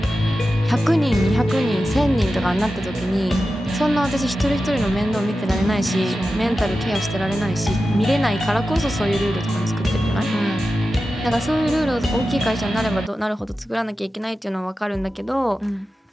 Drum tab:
HH |xxxxxx|xxxxxx|xxxxxx|xxxxxx|
SD |---o--|---o--|---o--|---o--|
BD |o--o--|o--o--|o--o--|o--o--|

HH |xxxxxx|xxxxxx|
SD |---o--|---o--|
BD |o--o--|o--o--|